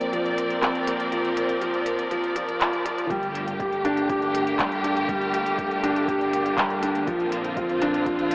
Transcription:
0.00 0.13 F3 medium
0.00 3.07 F3 medium
0.00 0.11 A#3 medium
0.00 0.62 C4 medium
0.00 3.07 C4 medium
0.00 3.07 A#4 medium
0.00 3.07 D5 medium
0.00 closed hi-hat soft
0.13 0.36 F3 medium
0.13 closed hi-hat soft
0.26 closed hi-hat soft
0.38 closed hi-hat medium
0.50 closed hi-hat soft
0.62 0.86 C4 medium
0.62 clap medium
0.62 closed hi-hat soft
0.75 closed hi-hat soft
0.87 1.10 A#3 medium
0.87 closed hi-hat medium
1.00 closed hi-hat soft
1.12 1.36 F3 medium
1.12 closed hi-hat soft
1.25 closed hi-hat soft
1.37 closed hi-hat medium
1.49 closed hi-hat soft
1.61 1.85 F3 medium
1.61 closed hi-hat soft
1.74 closed hi-hat soft
1.86 closed hi-hat medium
1.99 closed hi-hat soft
2.11 2.34 F3 medium
2.11 closed hi-hat soft
2.24 closed hi-hat soft
2.36 2.59 F3 medium
2.36 closed hi-hat medium
2.49 closed hi-hat soft
2.61 2.84 F3 medium
2.61 clap medium
2.61 closed hi-hat soft
2.73 closed hi-hat soft
2.85 3.08 F3 medium
2.85 closed hi-hat medium
2.98 closed hi-hat soft
3.10 7.05 G1 medium
3.10 8.35 D3 medium
3.10 3.25 G3 medium
3.10 7.03 A3 medium
3.10 8.35 A#3 medium
3.10 7.03 G4 medium
3.10 kick loud
3.10 closed hi-hat soft
3.23 closed hi-hat soft
3.35 closed hi-hat medium
3.48 closed hi-hat soft
3.60 3.84 G4 medium
3.60 kick loud
3.60 closed hi-hat soft
3.73 closed hi-hat soft
3.85 4.08 D4 medium
3.85 closed hi-hat medium
3.97 closed hi-hat soft
4.09 4.33 G4 medium
4.09 kick loud
4.09 closed hi-hat soft
4.22 closed hi-hat soft
4.35 closed hi-hat medium
4.47 closed hi-hat soft
4.59 4.83 G3 medium
4.59 kick loud
4.59 clap medium
4.59 closed hi-hat soft
4.72 closed hi-hat soft
4.84 5.08 D4 medium
4.84 closed hi-hat medium
4.97 closed hi-hat soft
5.09 5.23 G3 loud
5.09 kick loud
5.09 closed hi-hat soft
5.22 closed hi-hat soft
5.34 closed hi-hat medium
5.46 closed hi-hat soft
5.58 5.82 G4 medium
5.58 kick loud
5.58 closed hi-hat soft
5.71 closed hi-hat soft
5.83 6.07 D4 medium
5.83 closed hi-hat medium
5.96 closed hi-hat soft
6.08 6.32 G4 medium
6.08 kick loud
6.08 closed hi-hat soft
6.21 closed hi-hat soft
6.33 closed hi-hat medium
6.46 closed hi-hat soft
6.58 6.81 G3 medium
6.58 kick medium
6.58 clap medium
6.58 closed hi-hat soft
6.70 closed hi-hat soft
6.82 7.06 D4 medium
6.82 closed hi-hat medium
6.95 closed hi-hat soft
7.07 8.35 A#1 medium
7.07 7.21 F3 loud
7.07 8.35 C4 medium
7.07 8.35 F4 medium
7.07 kick loud
7.07 closed hi-hat soft
7.20 closed hi-hat soft
7.32 closed hi-hat medium
7.45 closed hi-hat soft
7.57 7.80 F4 medium
7.57 kick loud
7.57 closed hi-hat soft
7.69 closed hi-hat soft
7.82 8.05 D4 loud
7.82 closed hi-hat medium
7.94 closed hi-hat soft
8.06 8.30 F4 medium
8.06 kick loud
8.06 closed hi-hat soft
8.19 closed hi-hat soft
8.31 closed hi-hat medium

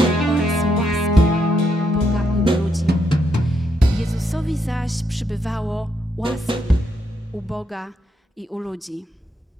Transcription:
0.00 1.13 E2 medium
0.00 0.18 G#3 medium
0.20 0.38 D4 medium
0.36 0.77 G#3 medium
0.36 ride medium
0.76 2.42 G#3 medium
0.76 ride medium
1.16 1.97 E3 medium
1.16 kick loud
1.16 ride medium
1.58 ride medium
2.00 2.41 B1 loud
2.00 ride medium
2.45 3.78 E2 loud
2.45 snare medium
2.88 high tom medium
3.11 mid tom medium
3.34 mid tom loud
3.81 7.61 A1 medium
3.81 kick medium
3.81 crash medium
6.24 snare medium
6.49 snare medium
6.70 kick medium

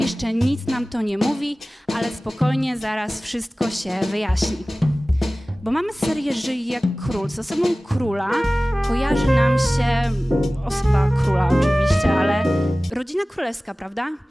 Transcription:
0.01 snare medium
0.41 floor tom loud
0.41 hi-hat pedal medium
0.68 snare medium
1.21 snare loud
1.61 hi-hat pedal medium
1.89 snare medium
2.01 snare medium
2.28 snare soft
2.41 mid tom loud
2.81 hi-hat pedal medium
3.08 snare medium
3.61 snare loud
3.88 snare soft
4.01 snare loud
4.01 hi-hat pedal medium
4.29 kick medium
4.42 snare loud
4.68 snare soft
4.82 mid tom loud
5.09 kick medium
5.21 snare medium
5.21 hi-hat pedal medium
5.48 floor tom medium
6.03 snare loud
6.30 snare medium
6.43 snare soft
6.43 hi-hat pedal medium
6.70 snare soft
6.83 high tom medium
7.10 snare soft
7.24 mid tom soft
7.50 snare medium
7.63 snare medium
7.63 hi-hat pedal medium
7.91 floor tom loud
8.04 floor tom soft
8.30 8.74 A#4 loud
8.30 snare soft
8.44 9.20 F1 medium
8.44 open hi-hat soft
8.73 9.11 G4 medium
8.84 closed hi-hat soft
9.10 9.22 D3 medium
9.10 9.22 G3 medium
9.10 9.22 C4 medium
9.10 9.22 F4 medium
9.10 9.22 A#4 medium
9.14 9.25 A#4 medium
9.24 9.61 C2 medium
9.24 9.68 C5 medium
9.24 open hi-hat soft
9.64 10.80 F1 medium
9.64 10.05 A#4 medium
9.64 open hi-hat soft
10.03 open hi-hat soft
10.30 10.42 D3 medium
10.30 10.42 G3 medium
10.30 10.42 C4 medium
10.30 10.43 F4 medium
10.30 10.43 A#4 medium
10.43 closed hi-hat soft
10.70 10.83 G4 medium
10.70 snare soft
10.70 open hi-hat soft
10.83 11.86 C2 medium
10.83 11.09 G#4 medium
10.83 open hi-hat soft
11.10 11.51 A#4 medium
11.24 closed hi-hat soft
11.50 11.62 C3 medium
11.50 11.63 F3 medium
11.50 11.63 A#3 soft
11.50 11.63 D#4 medium
11.50 11.63 G#4 medium
11.50 11.65 C5 medium
11.50 open hi-hat soft
11.64 11.92 D5 medium
11.64 open hi-hat soft
11.90 12.03 F#2 medium
11.90 12.71 D#5 loud
11.90 snare medium
11.90 ride medium
12.04 12.90 F2 medium
12.04 12.28 C3 medium
12.04 12.28 F3 medium
12.04 12.28 A#3 medium
12.04 12.28 D#4 medium
12.04 12.28 G#4 medium
12.44 12.68 D3 medium
12.44 12.68 G3 soft
12.44 12.68 C4 medium
12.44 12.69 F4 soft
12.44 12.69 A#4 medium
12.44 open hi-hat soft
12.84 closed hi-hat medium

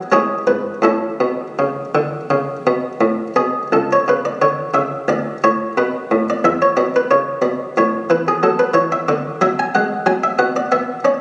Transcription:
0.12 0.38 G#3 medium
0.12 0.46 E4 medium
0.12 0.46 G#4 medium
0.12 0.43 C#5 medium
0.47 0.74 G#2 medium
0.47 0.84 B4 medium
0.82 1.09 A2 medium
0.82 3.33 C#4 medium
0.82 3.33 E4 medium
0.82 3.37 A4 medium
1.20 1.47 B2 medium
1.59 1.84 C#3 medium
1.95 2.20 D3 medium
2.30 2.56 C#3 medium
2.67 2.92 B2 medium
3.01 3.27 A2 medium
3.36 3.62 B2 medium
3.36 3.67 G#4 medium
3.72 4.06 C#2 medium
3.72 3.90 A4 medium
3.93 4.08 C#5 medium
4.08 4.43 C#3 soft
4.08 4.25 B4 medium
4.25 4.41 D5 medium
4.42 4.75 D3 soft
4.42 4.70 C#5 medium
4.74 5.08 C#3 soft
4.74 5.08 E5 medium
5.08 5.41 D2 soft
5.08 5.38 D5 medium
5.44 5.79 A2 soft
5.44 5.72 C#5 medium
5.78 6.11 B2 soft
5.78 6.28 B4 medium
6.11 6.44 A2 soft
6.30 6.45 D5 medium
6.44 6.76 E2 medium
6.44 6.61 E5 medium
6.62 6.78 C#5 medium
6.77 7.12 B2 soft
6.77 6.93 D5 medium
6.96 7.11 B4 medium
7.11 7.43 C#3 soft
7.11 7.43 C#5 medium
7.42 7.75 B2 soft
7.42 7.75 D5 medium
7.77 8.08 A2 medium
7.77 8.10 C#5 medium
8.10 8.44 E3 soft
8.10 8.26 B4 medium
8.28 8.43 G#4 medium
8.43 8.75 F#3 soft
8.43 8.59 A4 medium
8.59 8.75 B4 medium
8.74 9.07 E3 soft
8.74 8.91 C#5 medium
8.92 9.08 E5 medium
9.08 9.40 D3 medium
9.08 9.41 D5 medium
9.41 9.75 F#3 soft
9.41 9.58 E5 medium
9.59 9.75 G#5 medium
9.75 10.07 G#3 soft
9.75 10.07 F#5 medium
10.06 10.38 F#3 soft
10.06 10.22 G#5 medium
10.24 10.39 E5 medium
10.39 10.70 B2 medium
10.39 10.55 F#5 medium
10.56 10.72 D5 medium
10.72 11.06 B3 soft
10.72 11.00 E5 medium
11.05 11.20 C#4 soft
11.05 11.20 D5 medium

